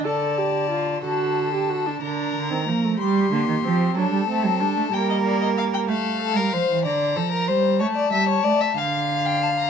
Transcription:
X:1
M:6/8
L:1/16
Q:3/8=62
K:Dphr
V:1 name="Violin"
a6 a6 | b6 c'6 | a6 g e d e f g | f6 b6 |
a6 f3 g a b |]
V:2 name="Violin"
d6 A6 | B6 G6 | A6 B6 | A2 A B c2 d2 A B c2 |
^c d =e c d e f6 |]
V:3 name="Viola"
A2 G2 F2 ^F3 G F D | D3 C B, A, G,2 B,2 C2 | D2 C2 D2 G,6 | z12 |
z12 |]
V:4 name="Cello" clef=bass
D,6 D,6 | D,2 D, E, F,2 G,2 D, E, F,2 | ^F, G, A, F, G, A, B,6 | A,3 G, F, =E, D,2 F,2 G,2 |
A,2 G,2 A,2 D,6 |]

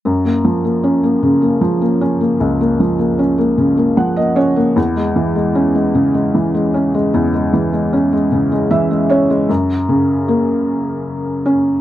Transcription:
X:1
M:6/8
L:1/16
Q:3/8=51
K:F#
V:1 name="Felt piano"
z12 | z8 f d c2 | z12 | z8 =e2 c2 |
z12 |]
V:2 name="Felt piano" clef=bass
F,, A, E, A, C A, C, A, E, A, C A, | C,, A, E, A, C A, C, A, E, A, C A, | =E,, G, =E, G, C G, C, G, E, G, C G, | =E,, G, =E, G, C G, C, G, E, G, C G, |
F,,2 C,2 A,6 C2 |]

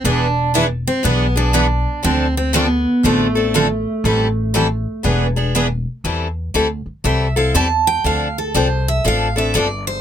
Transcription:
X:1
M:4/4
L:1/8
Q:"Swing" 1/4=120
K:Am
V:1 name="Steel-string acoustic guitar"
D2 E C B, D3 | C C B,2 A,4- | A,4 z4 | z4 e f a g |
f A c e f e d c |]
V:2 name="Steel-string acoustic guitar"
[E,B,D^GB] z [E,B,DGB] z [E,B,DGB] z [E,B,DGB] z | [D,F,CDA] z [D,F,CDA] z [D,F,CDA] z [D,F,CDA] z | [E,G,CEA] z [E,G,CEA] z [E,B,D^GB] z [E,B,DGB] z | z8 |
z8 |]
V:3 name="Steel-string acoustic guitar"
[E,B,D^G] z [E,B,DG] z [E,B,DG] [B,DG] [E,B,DG] z | [D,F,CDA] z [D,F,CDA] z [D,F,CDA] [CDA] [D,F,CDA] z | [E,G,CEA] z [E,G,CEA] z [E,B,D^G] [B,DG] [E,B,DG] z | [E,G,CEA] z [E,G,CEA] z [E,G,CEA] [CEA] [E,G,CEA] z |
[D,F,CDA] z [D,F,CDA] z [D,F,CDA] [CDA] [D,F,CDA] z |]
V:4 name="Upright bass" clef=bass
E,,,4 B,,,4 | D,,4 A,,,4 | A,,,4 E,,,4 | E,,2 D,, z C,,2 E,,2 |
D,,2 C,,2 A,,,2 G,,,2 |]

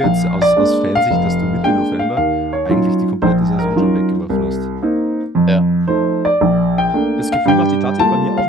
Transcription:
X:1
M:4/4
L:1/8
Q:"Swing" 1/4=113
K:Bb
V:1 name="Upright piano"
f d2 f3 g f | f _d2 z c B2 z | z6 c d- | d g2 f g2 a f |]
V:2 name="Upright piano"
B,,,2 [_A,B,D] z F,,,2 [A,B,D] z | E,,2 [_G,_DEF] z B,,,2 [G,DEF] z | C,,2 [B,CE] z F,,2 [F,A,E] z | B,,,2 [A,B,D] z [G,,G,]2 [G,A,B,F] z |]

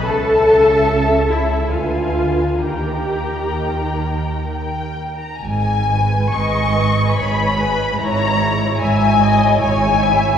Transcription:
X:1
M:3/4
L:1/16
Q:1/4=72
K:G#m
V:1 name="Violin section"
=a6 e2 =f4 | =g8 g3 a | g4 c'4 b4 | a4 g4 g4 |]
V:2 name="Viola section"
=A6 E2 =F4 | =G8 z4 | z4 d4 c2 B2 | c4 e2 d2 c2 e2 |]
V:3 name="Violin section"
[e=a]8 [B_a]4 | [Aa]8- [Aa]3 z | z2 [Bg]4 [Bg]4 [Bg]2 | [Ec]2 [Ec]4 [Ec]4 [Ec]2 |]
V:4 name="Cello section" clef=bass
C,8 =D,4 | D,8- D,3 z | G,,4 G,,4 G,,4 | G,,4 G,,4 G,,4 |]
V:5 name="Double bass section" clef=bass
C,,8 =D,,4 | D,,8- D,,3 z | G,,,4 G,,,4 G,,,4 | G,,,4 G,,,4 G,,,4 |]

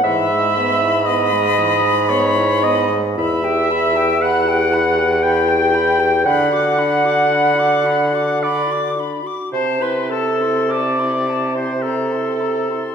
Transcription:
X:1
M:3/4
L:1/16
Q:1/4=56
K:E
V:1 name="Flute"
b12 | [K:Em] b g b g b g b g b g b g | b d' b d' b d' b d' b d' b d' | a c' a c' a c' a c' _b c' b c' |]
V:2 name="Clarinet"
e4 d4 c2 d z | [K:Em] e4 f4 g4 | f8 d2 z2 | c B A2 d3 c A4 |]
V:3 name="Oboe"
e4 d4 c2 d z | [K:Em] e4 f4 g4 | f8 d2 z2 | c B A2 d3 c A4 |]
V:4 name="French horn"
E, G, B, E B, G, E, G, B, E B, G, | [K:Em] E G E G E G E G E G E G | D F D F D F D F D F D F | C E C E C E C E C E C E |]
V:5 name="Bassoon" clef=bass
G,,12 | [K:Em] E,,12 | D,8- D,3 z | C,12 |]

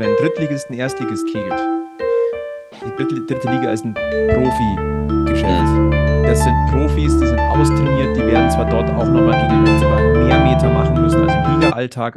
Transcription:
X:1
M:6/4
L:1/8
Q:1/4=184
K:Cmix
V:1 name="Violin"
z12 | z12 | z12 | z12 |
z8 z3 a | z8 z3 a |]
V:2 name="Grand piano"
c z d z2 G z2 c g z2 | c z d z2 G z2 c g z2 | d z e a z A z2 d a z2 | d z e a z A z2 d a z2 |
c z d g z G z2 c g z2 | c z d g z G z2 c g z2 |]
V:3 name="Vibraphone"
B z4 z E z2 E z2 | B z4 z E z2 E z2 | z A z4 z E z2 E c | z A z4 z E z2 E c |
z A E z4 E z2 E c | z A E z4 E z2 E c |]
V:4 name="Harp" clef=bass
z12 | z12 | z8 z2 D,2- | D,8- D,2 D,2 |
z3 E,6- E, D,2- | D,3 E,6- E, D,2 |]
V:5 name="Double bass section" clef=bass
z12 | z12 | D,,12- | D,,12 |
D,,12- | D,,12 |]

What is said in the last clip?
wenn ein Drittligist ein Erstligist kegelt, die dritte, dritte Liga ist ein Profi-Geschäft. Mhm. Das sind Profis, die sind austrainiert, die werden zwar dort auch nochmal gegen den FC Bayern mehr Meter machen müssen als im Liga-Alltag,